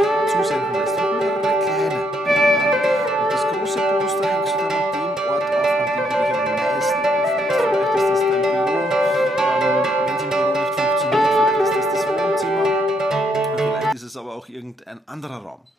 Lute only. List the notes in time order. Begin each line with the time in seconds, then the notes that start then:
0.03 G3 D4
0.27 G3 D4
0.51 G3 D4
0.74 G3 D4
0.86 G3 D4
0.97 G3 D4
1.21 G3 D4
1.43 G3 D4
1.67 G3 D4
1.78 G3 D4
1.90 G3 D4
2.13 G3 D4
2.36 G3 D4
2.60 G3 D4
2.72 G3 D4
2.83 G3 D4
3.07 G3 D4
3.30 G3 D4
3.53 G3 D4
3.65 G3 D4
3.77 G3 D4
4.00 G3 D4
4.23 G3 D4
4.46 G3 D4
4.58 G3 D4
4.70 G3 D4
4.93 G3 D4
5.17 G3 D4
5.41 G3 D4
5.52 G3 D4
5.64 G3 D4
5.87 G3 D4
6.10 G3 D4
6.33 G3 D4
6.46 G3 D4
6.57 G3 D4
6.81 G3 D4
7.04 G3 D4
7.26 G3 D4
7.38 G3 D4
7.50 G3 D4
7.74 G3 D4
7.97 G3 D4
8.20 G3 D4
8.32 G3 D4
8.43 G3 D4
8.67 G3 D4
8.91 G3 D4
9.14 G3 D4
9.26 G3 D4
9.38 G3 D4
9.61 G3 D4
9.84 G3 D4
10.08 G3 D4
10.19 G3 D4
10.31 G3 D4
10.55 G3 D4
10.77 G3 D4
11.00 G3 D4
11.13 G3 D4
11.24 G3 D4
11.47 G3 D4
11.71 G3 D4
11.95 G3 D4
12.06 G3 D4
12.18 G3 D4
12.42 G3 D4
12.65 G3 D4
12.88 G3 D4
12.99 G3 D4
13.11 D3 A3
13.35 D3 A3
13.58 D3 A3
13.81 D3 A3